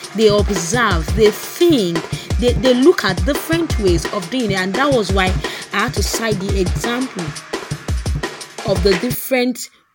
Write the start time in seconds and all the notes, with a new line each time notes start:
0.04 closed hi-hat, cabasa
0.12 closed hi-hat
0.21 closed hi-hat, ride
0.30 high conga
0.38 kick, closed hi-hat, cabasa
0.48 snare
0.56 snare, closed hi-hat, ride
0.73 closed hi-hat, high conga, cabasa
0.82 cross-stick
0.91 kick, closed hi-hat, ride
1.00 cabasa
1.08 kick, snare, closed hi-hat, cabasa
1.17 high conga
1.25 snare, closed hi-hat, open hi-hat, ride
1.43 cross-stick, snare, closed hi-hat, cabasa
1.60 closed hi-hat, ride
1.70 high conga
1.78 closed hi-hat, cabasa
1.95 snare, closed hi-hat, ride
2.04 cross-stick, closed hi-hat
2.13 closed hi-hat, high conga, cabasa
2.30 kick, closed hi-hat, ride
2.39 cabasa
2.48 kick, closed hi-hat, cabasa
2.56 high conga
2.65 snare, closed hi-hat, ride
2.74 snare, cabasa
2.82 closed hi-hat, cabasa
2.92 closed hi-hat
3.00 closed hi-hat, ride
3.09 high conga, cabasa
3.17 kick, closed hi-hat, cabasa
3.35 snare, closed hi-hat, ride
3.45 closed hi-hat
3.52 closed hi-hat, high conga, cabasa
3.61 cross-stick
3.70 kick, closed hi-hat, ride
3.79 cabasa
3.87 kick, snare, closed hi-hat, cabasa
3.96 high conga
4.05 snare, closed hi-hat, open hi-hat, ride
4.22 cross-stick, snare, closed hi-hat, cabasa
4.40 closed hi-hat, ride
4.49 high conga
4.57 closed hi-hat, cabasa
4.74 snare, closed hi-hat, ride
4.83 cross-stick, closed hi-hat
4.92 closed hi-hat, high conga, cabasa
5.09 kick, closed hi-hat, ride
5.18 cabasa
5.27 kick, snare, closed hi-hat, open hi-hat, cabasa
5.36 high conga
5.44 snare, closed hi-hat, open hi-hat, ride
5.53 snare
5.62 closed hi-hat, cabasa
5.71 closed hi-hat
5.79 closed hi-hat, ride
5.88 high conga
5.97 kick, closed hi-hat, cabasa
6.05 snare
6.14 snare, closed hi-hat, ride
6.31 closed hi-hat, high conga, cabasa
6.40 cross-stick
6.49 kick, closed hi-hat, ride
6.58 cabasa
6.66 kick, snare, closed hi-hat, cabasa
6.76 high conga
6.83 snare, closed hi-hat, open hi-hat, ride
7.01 cross-stick, snare, closed hi-hat, cabasa
7.19 snare, closed hi-hat, open hi-hat, ride
7.28 high conga
7.35 closed hi-hat, cabasa
7.53 snare, closed hi-hat, ride
7.62 cross-stick, closed hi-hat
7.71 closed hi-hat, high conga, cabasa
7.88 kick, closed hi-hat, ride
7.97 cabasa
8.06 kick, closed hi-hat, cabasa
8.15 high conga
8.23 snare, closed hi-hat, ride
8.32 snare
8.41 closed hi-hat, cabasa
8.50 closed hi-hat
8.58 snare, closed hi-hat, open hi-hat, ride
8.68 high conga
8.75 kick, snare, closed hi-hat, open hi-hat, cabasa
8.84 snare
8.93 snare, clap, closed hi-hat, ride
9.02 cabasa
9.10 closed hi-hat, high conga, cabasa